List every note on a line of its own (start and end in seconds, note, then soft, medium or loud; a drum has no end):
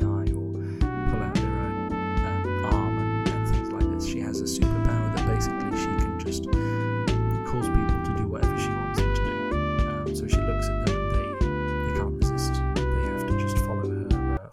0.00 0.71 G2 medium
0.00 0.81 E3 medium
0.00 0.81 G3 medium
0.00 0.82 B3 medium
0.00 0.82 E4 medium
0.00 0.33 E4 medium
0.00 0.64 G4 medium
0.00 closed hi-hat medium
0.27 kick medium
0.27 closed hi-hat medium
0.53 0.71 G4 medium
0.53 closed hi-hat soft
0.81 1.28 B1 medium
0.81 1.15 D4 medium
0.81 1.37 F#4 medium
0.81 kick loud
0.81 closed hi-hat medium
0.94 1.57 F#3 medium
0.94 1.57 A3 medium
0.94 1.58 B3 medium
0.94 1.58 D4 medium
1.08 closed hi-hat medium
1.35 1.59 B1 medium
1.35 1.69 E4 medium
1.35 1.90 A4 medium
1.35 snare medium
1.35 closed hi-hat medium
1.62 1.74 F#3 medium
1.62 1.75 A3 medium
1.62 1.75 B3 medium
1.62 1.76 D4 medium
1.62 closed hi-hat soft
1.76 2.39 F#3 medium
1.76 2.39 A3 medium
1.76 2.39 B3 medium
1.76 2.39 D4 medium
1.89 2.61 F#2 medium
1.89 2.23 D4 medium
1.89 2.46 A4 medium
1.89 closed hi-hat medium
2.17 kick medium
2.17 closed hi-hat medium
2.43 2.69 F#3 medium
2.43 2.69 A3 medium
2.43 2.69 B3 medium
2.43 2.70 D4 medium
2.43 2.61 F#4 medium
2.43 2.73 B4 medium
2.43 closed hi-hat medium
2.71 3.19 A1 medium
2.71 3.72 G3 medium
2.71 3.72 B3 medium
2.71 3.72 C4 medium
2.71 3.04 E4 medium
2.71 3.72 E4 medium
2.71 4.08 A4 medium
2.71 kick loud
2.71 closed hi-hat medium
2.99 closed hi-hat medium
3.26 3.50 A1 medium
3.26 3.54 F#4 medium
3.26 3.59 F#4 medium
3.26 snare medium
3.26 closed hi-hat medium
3.53 3.78 E4 medium
3.53 kick medium
3.53 snare soft
3.53 closed hi-hat medium
3.80 4.51 E2 medium
3.80 4.62 G3 medium
3.80 4.62 C4 medium
3.80 4.06 D4 medium
3.80 4.13 E4 medium
3.80 4.63 E4 medium
3.80 4.62 B4 medium
3.80 kick medium
3.80 closed hi-hat medium
4.08 4.58 C4 medium
4.08 closed hi-hat medium
4.35 4.51 G4 medium
4.35 closed hi-hat medium
4.62 5.09 A1 medium
4.62 4.95 E4 medium
4.62 5.19 E4 medium
4.62 kick loud
4.62 crash medium
4.76 5.38 G3 medium
4.76 5.39 B3 medium
4.76 5.39 C4 medium
4.76 5.39 D4 medium
4.90 closed hi-hat medium
5.16 5.41 A1 medium
5.16 5.70 G4 medium
5.16 5.49 F#5 medium
5.16 snare medium
5.16 closed hi-hat medium
5.44 5.56 G3 medium
5.44 5.57 B3 medium
5.44 5.57 C4 medium
5.44 5.57 E4 medium
5.44 closed hi-hat medium
5.58 6.20 G3 medium
5.58 6.20 B3 medium
5.58 6.21 C4 medium
5.58 6.21 D4 medium
5.71 6.42 E2 medium
5.71 6.04 E4 medium
5.71 6.21 A4 medium
5.71 closed hi-hat medium
5.98 kick medium
5.98 closed hi-hat medium
6.26 6.51 G3 medium
6.26 6.51 B3 medium
6.26 6.51 C4 medium
6.26 6.51 E4 medium
6.26 6.42 G4 medium
6.26 snare soft
6.26 closed hi-hat medium
6.46 6.54 C5 medium
6.53 7.00 A1 medium
6.53 7.53 G3 medium
6.53 7.53 B3 medium
6.53 7.54 C4 medium
6.53 7.54 D4 medium
6.53 6.86 E4 medium
6.53 7.08 B4 medium
6.53 kick loud
6.53 closed hi-hat medium
6.80 closed hi-hat medium
7.07 7.31 A1 medium
7.07 7.40 F#4 medium
7.07 7.62 A4 medium
7.07 snare loud
7.07 closed hi-hat medium
7.34 closed hi-hat medium
7.61 8.32 E2 medium
7.61 8.43 G3 medium
7.61 8.43 B3 medium
7.61 8.43 C4 medium
7.61 8.43 D4 medium
7.61 7.95 E4 medium
7.61 8.22 G4 medium
7.61 closed hi-hat medium
7.89 kick medium
7.89 closed hi-hat medium
8.16 8.32 G4 medium
8.16 closed hi-hat medium
8.42 8.90 G1 medium
8.42 8.75 F4 medium
8.42 8.98 G4 medium
8.42 kick medium
8.42 closed hi-hat medium
8.56 9.19 A3 medium
8.56 9.19 B3 medium
8.56 9.19 D4 medium
8.56 9.20 F4 medium
8.71 closed hi-hat medium
8.97 9.21 G1 medium
8.97 9.30 G4 medium
8.97 9.53 B4 medium
8.97 snare medium
8.97 closed hi-hat medium
9.24 9.37 A3 medium
9.24 9.37 B3 medium
9.24 9.37 D4 medium
9.24 9.37 F4 medium
9.24 closed hi-hat medium
9.38 10.00 A3 medium
9.38 10.01 B3 medium
9.38 10.01 D4 medium
9.38 10.01 F4 medium
9.51 10.22 D2 medium
9.51 9.84 F4 medium
9.51 10.06 D5 medium
9.51 closed hi-hat medium
9.79 kick medium
9.79 snare soft
9.79 closed hi-hat medium
10.06 10.31 A3 medium
10.06 10.31 B3 medium
10.06 10.31 D4 medium
10.06 10.31 F4 medium
10.06 10.22 G4 medium
10.06 snare soft
10.06 closed hi-hat medium
10.32 10.80 G1 medium
10.32 11.32 A3 medium
10.32 11.32 B3 medium
10.32 11.33 D4 medium
10.32 10.65 F4 medium
10.32 11.33 F4 medium
10.32 10.83 E5 medium
10.32 kick loud
10.32 closed hi-hat medium
10.60 closed hi-hat medium
10.87 11.11 G1 medium
10.87 11.19 G4 medium
10.87 11.35 D5 medium
10.87 snare medium
10.87 closed hi-hat medium
11.14 kick medium
11.14 closed hi-hat medium
11.33 11.43 C5 medium
11.41 12.11 D2 medium
11.41 12.22 A3 medium
11.41 12.22 B3 medium
11.41 12.22 D4 medium
11.41 11.74 F4 medium
11.41 12.23 F4 medium
11.41 12.02 B4 medium
11.41 kick medium
11.41 snare soft
11.41 closed hi-hat medium
11.68 closed hi-hat medium
11.95 12.11 G4 medium
11.95 closed hi-hat medium
12.21 12.69 C2 medium
12.21 12.54 E4 medium
12.21 12.78 G4 medium
12.21 kick loud
12.21 closed hi-hat medium
12.35 12.97 G3 medium
12.35 12.97 B3 medium
12.35 12.98 D4 medium
12.35 12.98 E4 medium
12.49 closed hi-hat medium
12.76 12.99 C2 medium
12.76 13.09 F#4 medium
12.76 13.32 B4 medium
12.76 snare medium
12.76 closed hi-hat medium
13.03 13.14 G3 medium
13.03 13.16 B3 medium
13.03 13.16 D4 medium
13.03 13.16 E4 medium
13.03 closed hi-hat medium
13.16 13.78 B2 medium
13.16 13.78 G3 medium
13.16 13.79 D4 medium
13.16 13.79 E4 medium
13.29 14.00 G2 medium
13.29 13.62 E4 medium
13.29 13.84 C5 medium
13.29 closed hi-hat medium
13.57 kick medium
13.57 closed hi-hat medium
13.83 14.08 G3 medium
13.83 14.08 B3 medium
13.83 14.08 D4 medium
13.83 14.09 F#4 medium
13.83 14.00 G4 medium
13.83 closed hi-hat medium
14.10 14.37 C2 medium
14.10 14.37 G3 medium
14.10 14.37 B3 medium
14.10 14.37 D4 medium
14.10 14.37 E4 medium
14.10 14.37 G4 medium
14.10 14.37 F#5 medium
14.10 kick loud
14.10 closed hi-hat medium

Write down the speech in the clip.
eye or pull out their own um, arm and, and things like this. She has a superpower that basically she can just cause people to do whatever she wants them to do. Um, so she looks at them and they they can't resist. They have to just follow her uh,